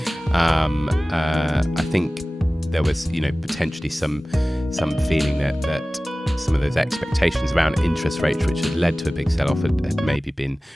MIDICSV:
0, 0, Header, 1, 7, 480
1, 0, Start_track
1, 0, Tempo, 857143
1, 509, Time_signature, 4, 2, 24, 8
1, 5689, End_track
2, 0, Start_track
2, 0, Title_t, "Synth pluck"
2, 0, Program_c, 0, 84
2, 2428, Note_on_c, 0, 75, 62
2, 2979, Note_off_c, 0, 75, 0
2, 4590, Note_on_c, 0, 75, 52
2, 5140, Note_off_c, 0, 75, 0
2, 5689, End_track
3, 0, Start_track
3, 0, Title_t, "Clean electric guitar"
3, 0, Program_c, 1, 27
3, 38, Note_on_c, 1, 70, 98
3, 276, Note_off_c, 1, 70, 0
3, 278, Note_on_c, 1, 71, 93
3, 517, Note_on_c, 1, 68, 90
3, 521, Note_off_c, 1, 71, 0
3, 1931, Note_off_c, 1, 68, 0
3, 2680, Note_on_c, 1, 75, 121
3, 3132, Note_off_c, 1, 75, 0
3, 3158, Note_on_c, 1, 73, 99
3, 3377, Note_off_c, 1, 73, 0
3, 3397, Note_on_c, 1, 71, 99
3, 3879, Note_off_c, 1, 71, 0
3, 3881, Note_on_c, 1, 70, 91
3, 4117, Note_off_c, 1, 70, 0
3, 4119, Note_on_c, 1, 73, 98
3, 4356, Note_off_c, 1, 73, 0
3, 4358, Note_on_c, 1, 71, 93
3, 5567, Note_off_c, 1, 71, 0
3, 5591, Note_on_c, 1, 73, 75
3, 5639, Note_off_c, 1, 73, 0
3, 5643, Note_on_c, 1, 71, 76
3, 5689, Note_off_c, 1, 71, 0
3, 5689, End_track
4, 0, Start_track
4, 0, Title_t, "Tine electric piano"
4, 0, Program_c, 2, 4
4, 0, Control_c, 2, 64, 127
4, 503, Note_on_c, 2, 52, 73
4, 509, Note_on_c, 2, 59, 67
4, 516, Note_on_c, 2, 63, 68
4, 517, Control_c, 2, 64, 0
4, 521, Note_on_c, 2, 68, 83
4, 622, Control_c, 2, 64, 127
4, 676, Note_off_c, 2, 52, 0
4, 678, Note_off_c, 2, 59, 0
4, 682, Note_off_c, 2, 63, 0
4, 685, Note_off_c, 2, 68, 0
4, 743, Note_on_c, 2, 52, 78
4, 749, Note_on_c, 2, 59, 75
4, 755, Note_on_c, 2, 63, 70
4, 761, Note_on_c, 2, 71, 84
4, 1423, Note_off_c, 2, 52, 0
4, 1426, Note_off_c, 2, 59, 0
4, 1430, Note_off_c, 2, 63, 0
4, 1432, Note_off_c, 2, 71, 0
4, 2423, Note_on_c, 2, 54, 91
4, 2429, Note_on_c, 2, 59, 83
4, 2435, Note_on_c, 2, 63, 83
4, 2437, Control_c, 2, 64, 0
4, 2442, Note_on_c, 2, 70, 103
4, 2522, Control_c, 2, 64, 127
4, 2595, Note_off_c, 2, 54, 0
4, 2598, Note_off_c, 2, 59, 0
4, 2602, Note_off_c, 2, 63, 0
4, 2605, Note_off_c, 2, 70, 0
4, 2664, Note_on_c, 2, 54, 80
4, 2671, Note_on_c, 2, 59, 74
4, 2677, Note_on_c, 2, 63, 76
4, 2682, Note_on_c, 2, 70, 85
4, 3344, Note_off_c, 2, 54, 0
4, 3347, Note_off_c, 2, 59, 0
4, 3350, Note_off_c, 2, 63, 0
4, 3353, Note_off_c, 2, 70, 0
4, 4341, Note_on_c, 2, 52, 71
4, 4347, Note_on_c, 2, 59, 70
4, 4353, Note_on_c, 2, 63, 67
4, 4356, Control_c, 2, 64, 0
4, 4361, Note_on_c, 2, 68, 84
4, 4440, Control_c, 2, 64, 127
4, 4514, Note_off_c, 2, 52, 0
4, 4518, Note_off_c, 2, 59, 0
4, 4521, Note_off_c, 2, 63, 0
4, 4524, Note_off_c, 2, 68, 0
4, 4582, Note_on_c, 2, 52, 75
4, 4588, Note_on_c, 2, 59, 72
4, 4594, Note_on_c, 2, 63, 70
4, 4602, Note_on_c, 2, 68, 92
4, 5263, Note_off_c, 2, 52, 0
4, 5266, Note_off_c, 2, 59, 0
4, 5269, Note_off_c, 2, 63, 0
4, 5273, Note_off_c, 2, 68, 0
4, 5302, Note_on_c, 2, 52, 98
4, 5307, Note_on_c, 2, 59, 86
4, 5313, Note_on_c, 2, 61, 89
4, 5315, Control_c, 2, 64, 0
4, 5320, Note_on_c, 2, 66, 99
4, 5410, Control_c, 2, 64, 127
4, 5689, Note_off_c, 2, 52, 0
4, 5689, Note_off_c, 2, 59, 0
4, 5689, Note_off_c, 2, 61, 0
4, 5689, Note_off_c, 2, 66, 0
4, 5689, End_track
5, 0, Start_track
5, 0, Title_t, "Fingered electric bass"
5, 0, Program_c, 3, 33
5, 269, Note_on_c, 3, 35, 95
5, 458, Note_off_c, 3, 35, 0
5, 510, Note_on_c, 3, 40, 106
5, 604, Note_off_c, 3, 40, 0
5, 870, Note_on_c, 3, 52, 106
5, 1153, Note_off_c, 3, 52, 0
5, 1351, Note_on_c, 3, 40, 91
5, 1633, Note_off_c, 3, 40, 0
5, 1712, Note_on_c, 3, 40, 91
5, 1900, Note_off_c, 3, 40, 0
5, 2430, Note_on_c, 3, 35, 104
5, 2618, Note_off_c, 3, 35, 0
5, 2790, Note_on_c, 3, 37, 81
5, 3167, Note_off_c, 3, 37, 0
5, 3629, Note_on_c, 3, 35, 95
5, 3723, Note_off_c, 3, 35, 0
5, 3750, Note_on_c, 3, 47, 99
5, 3844, Note_off_c, 3, 47, 0
5, 4112, Note_on_c, 3, 35, 87
5, 4300, Note_off_c, 3, 35, 0
5, 4349, Note_on_c, 3, 40, 105
5, 4443, Note_off_c, 3, 40, 0
5, 4709, Note_on_c, 3, 52, 92
5, 4992, Note_off_c, 3, 52, 0
5, 5188, Note_on_c, 3, 40, 90
5, 5283, Note_off_c, 3, 40, 0
5, 5309, Note_on_c, 3, 42, 114
5, 5548, Note_off_c, 3, 42, 0
5, 5548, Note_on_c, 3, 44, 91
5, 5689, Note_off_c, 3, 44, 0
5, 5689, End_track
6, 0, Start_track
6, 0, Title_t, "Muted fingered electric bass strokes"
6, 752, Note_on_c, 9, 29, 50
6, 808, Note_off_c, 9, 29, 0
6, 1233, Note_on_c, 9, 29, 50
6, 1289, Note_off_c, 9, 29, 0
6, 4589, Note_on_c, 9, 29, 48
6, 4645, Note_off_c, 9, 29, 0
6, 5071, Note_on_c, 9, 29, 50
6, 5127, Note_off_c, 9, 29, 0
6, 5689, End_track
7, 0, Start_track
7, 0, Title_t, "Drums"
7, 29, Note_on_c, 9, 42, 75
7, 37, Note_on_c, 9, 38, 101
7, 85, Note_off_c, 9, 42, 0
7, 93, Note_off_c, 9, 38, 0
7, 150, Note_on_c, 9, 36, 102
7, 206, Note_off_c, 9, 36, 0
7, 270, Note_on_c, 9, 42, 63
7, 326, Note_off_c, 9, 42, 0
7, 510, Note_on_c, 9, 36, 114
7, 511, Note_on_c, 9, 42, 80
7, 566, Note_off_c, 9, 36, 0
7, 567, Note_off_c, 9, 42, 0
7, 750, Note_on_c, 9, 42, 41
7, 806, Note_off_c, 9, 42, 0
7, 830, Note_on_c, 9, 42, 50
7, 870, Note_on_c, 9, 36, 89
7, 886, Note_off_c, 9, 42, 0
7, 910, Note_on_c, 9, 42, 71
7, 926, Note_off_c, 9, 36, 0
7, 966, Note_off_c, 9, 42, 0
7, 991, Note_on_c, 9, 42, 76
7, 998, Note_on_c, 9, 38, 114
7, 1047, Note_off_c, 9, 42, 0
7, 1054, Note_off_c, 9, 38, 0
7, 1231, Note_on_c, 9, 42, 78
7, 1287, Note_off_c, 9, 42, 0
7, 1350, Note_on_c, 9, 36, 94
7, 1406, Note_off_c, 9, 36, 0
7, 1471, Note_on_c, 9, 42, 86
7, 1527, Note_off_c, 9, 42, 0
7, 1590, Note_on_c, 9, 36, 100
7, 1597, Note_on_c, 9, 38, 73
7, 1646, Note_off_c, 9, 36, 0
7, 1653, Note_off_c, 9, 38, 0
7, 1710, Note_on_c, 9, 42, 73
7, 1766, Note_off_c, 9, 42, 0
7, 1948, Note_on_c, 9, 42, 75
7, 1956, Note_on_c, 9, 38, 102
7, 2004, Note_off_c, 9, 42, 0
7, 2012, Note_off_c, 9, 38, 0
7, 2189, Note_on_c, 9, 46, 68
7, 2245, Note_off_c, 9, 46, 0
7, 2427, Note_on_c, 9, 42, 76
7, 2429, Note_on_c, 9, 36, 114
7, 2483, Note_off_c, 9, 42, 0
7, 2485, Note_off_c, 9, 36, 0
7, 2668, Note_on_c, 9, 42, 39
7, 2724, Note_off_c, 9, 42, 0
7, 2747, Note_on_c, 9, 42, 53
7, 2788, Note_on_c, 9, 36, 98
7, 2803, Note_off_c, 9, 42, 0
7, 2827, Note_on_c, 9, 42, 71
7, 2844, Note_off_c, 9, 36, 0
7, 2883, Note_off_c, 9, 42, 0
7, 2908, Note_on_c, 9, 42, 79
7, 2915, Note_on_c, 9, 38, 122
7, 2964, Note_off_c, 9, 42, 0
7, 2971, Note_off_c, 9, 38, 0
7, 3148, Note_on_c, 9, 42, 81
7, 3204, Note_off_c, 9, 42, 0
7, 3388, Note_on_c, 9, 42, 87
7, 3444, Note_off_c, 9, 42, 0
7, 3508, Note_on_c, 9, 36, 93
7, 3513, Note_on_c, 9, 38, 72
7, 3564, Note_off_c, 9, 36, 0
7, 3569, Note_off_c, 9, 38, 0
7, 3628, Note_on_c, 9, 36, 104
7, 3628, Note_on_c, 9, 42, 78
7, 3684, Note_off_c, 9, 36, 0
7, 3684, Note_off_c, 9, 42, 0
7, 3867, Note_on_c, 9, 42, 78
7, 3875, Note_on_c, 9, 38, 109
7, 3923, Note_off_c, 9, 42, 0
7, 3931, Note_off_c, 9, 38, 0
7, 3988, Note_on_c, 9, 36, 108
7, 4044, Note_off_c, 9, 36, 0
7, 4108, Note_on_c, 9, 42, 56
7, 4164, Note_off_c, 9, 42, 0
7, 4348, Note_on_c, 9, 36, 119
7, 4348, Note_on_c, 9, 42, 80
7, 4404, Note_off_c, 9, 36, 0
7, 4404, Note_off_c, 9, 42, 0
7, 4588, Note_on_c, 9, 42, 39
7, 4644, Note_off_c, 9, 42, 0
7, 4668, Note_on_c, 9, 42, 50
7, 4708, Note_on_c, 9, 36, 95
7, 4724, Note_off_c, 9, 42, 0
7, 4748, Note_on_c, 9, 42, 72
7, 4764, Note_off_c, 9, 36, 0
7, 4804, Note_off_c, 9, 42, 0
7, 4828, Note_on_c, 9, 42, 71
7, 4835, Note_on_c, 9, 38, 115
7, 4884, Note_off_c, 9, 42, 0
7, 4891, Note_off_c, 9, 38, 0
7, 5068, Note_on_c, 9, 42, 82
7, 5124, Note_off_c, 9, 42, 0
7, 5188, Note_on_c, 9, 36, 94
7, 5244, Note_off_c, 9, 36, 0
7, 5307, Note_on_c, 9, 42, 86
7, 5363, Note_off_c, 9, 42, 0
7, 5428, Note_on_c, 9, 36, 94
7, 5484, Note_off_c, 9, 36, 0
7, 5548, Note_on_c, 9, 42, 76
7, 5604, Note_off_c, 9, 42, 0
7, 5689, End_track
0, 0, End_of_file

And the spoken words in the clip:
Um, uh, I think there was you know potentially some some feeling that that some of those expectations around interest rates, which had led to a big sell-off, had, had maybe been